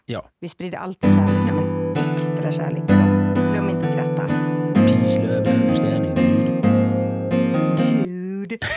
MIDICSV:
0, 0, Header, 1, 2, 480
1, 0, Start_track
1, 0, Tempo, 466200
1, 1055, Time_signature, 4, 2, 24, 8
1, 8286, End_track
2, 0, Start_track
2, 0, Title_t, "Nylon-string guitar"
2, 0, Program_c, 0, 24
2, 1059, Note_on_c, 0, 52, 53
2, 1061, Note_on_c, 0, 43, 63
2, 1065, Note_on_c, 0, 59, 50
2, 1070, Note_on_c, 0, 62, 54
2, 1198, Note_off_c, 0, 52, 0
2, 1202, Note_off_c, 0, 59, 0
2, 1204, Note_off_c, 0, 62, 0
2, 1302, Note_on_c, 0, 52, 51
2, 1310, Note_on_c, 0, 59, 46
2, 1313, Note_on_c, 0, 62, 58
2, 1980, Note_off_c, 0, 52, 0
2, 1985, Note_off_c, 0, 59, 0
2, 1985, Note_off_c, 0, 62, 0
2, 1994, Note_off_c, 0, 43, 0
2, 2007, Note_on_c, 0, 52, 46
2, 2013, Note_on_c, 0, 50, 53
2, 2015, Note_on_c, 0, 59, 44
2, 2022, Note_on_c, 0, 62, 53
2, 2933, Note_off_c, 0, 52, 0
2, 2936, Note_off_c, 0, 59, 0
2, 2941, Note_off_c, 0, 62, 0
2, 2950, Note_off_c, 0, 50, 0
2, 2967, Note_on_c, 0, 43, 60
2, 2971, Note_on_c, 0, 52, 50
2, 2978, Note_on_c, 0, 59, 50
2, 2981, Note_on_c, 0, 62, 61
2, 3415, Note_off_c, 0, 52, 0
2, 3417, Note_off_c, 0, 59, 0
2, 3420, Note_off_c, 0, 62, 0
2, 3451, Note_on_c, 0, 52, 48
2, 3454, Note_on_c, 0, 62, 50
2, 3456, Note_on_c, 0, 59, 47
2, 3907, Note_off_c, 0, 43, 0
2, 3939, Note_on_c, 0, 50, 59
2, 4375, Note_off_c, 0, 52, 0
2, 4376, Note_off_c, 0, 62, 0
2, 4377, Note_off_c, 0, 59, 0
2, 4411, Note_on_c, 0, 52, 50
2, 4420, Note_on_c, 0, 59, 47
2, 4423, Note_on_c, 0, 62, 58
2, 4873, Note_off_c, 0, 50, 0
2, 4874, Note_off_c, 0, 52, 0
2, 4878, Note_off_c, 0, 59, 0
2, 4878, Note_off_c, 0, 62, 0
2, 4888, Note_on_c, 0, 44, 69
2, 4893, Note_on_c, 0, 58, 50
2, 4896, Note_on_c, 0, 53, 55
2, 4903, Note_on_c, 0, 60, 51
2, 5575, Note_off_c, 0, 53, 0
2, 5575, Note_off_c, 0, 58, 0
2, 5580, Note_off_c, 0, 60, 0
2, 5615, Note_on_c, 0, 53, 52
2, 5620, Note_on_c, 0, 58, 49
2, 5628, Note_on_c, 0, 60, 56
2, 5827, Note_off_c, 0, 44, 0
2, 5852, Note_on_c, 0, 51, 59
2, 6296, Note_off_c, 0, 53, 0
2, 6297, Note_off_c, 0, 58, 0
2, 6303, Note_off_c, 0, 60, 0
2, 6342, Note_on_c, 0, 53, 47
2, 6344, Note_on_c, 0, 58, 52
2, 6353, Note_on_c, 0, 60, 59
2, 6779, Note_off_c, 0, 53, 0
2, 6781, Note_off_c, 0, 58, 0
2, 6783, Note_off_c, 0, 60, 0
2, 6789, Note_off_c, 0, 51, 0
2, 6826, Note_on_c, 0, 44, 66
2, 6830, Note_on_c, 0, 53, 48
2, 6831, Note_on_c, 0, 58, 54
2, 6838, Note_on_c, 0, 60, 53
2, 7502, Note_off_c, 0, 53, 0
2, 7503, Note_off_c, 0, 58, 0
2, 7507, Note_off_c, 0, 60, 0
2, 7524, Note_on_c, 0, 53, 52
2, 7529, Note_on_c, 0, 58, 55
2, 7539, Note_on_c, 0, 60, 51
2, 7755, Note_off_c, 0, 44, 0
2, 7761, Note_on_c, 0, 51, 57
2, 7970, Note_off_c, 0, 53, 0
2, 7971, Note_off_c, 0, 58, 0
2, 7977, Note_off_c, 0, 60, 0
2, 8007, Note_on_c, 0, 53, 51
2, 8015, Note_on_c, 0, 58, 49
2, 8021, Note_on_c, 0, 60, 53
2, 8286, Note_off_c, 0, 51, 0
2, 8286, Note_off_c, 0, 53, 0
2, 8286, Note_off_c, 0, 58, 0
2, 8286, Note_off_c, 0, 60, 0
2, 8286, End_track
0, 0, End_of_file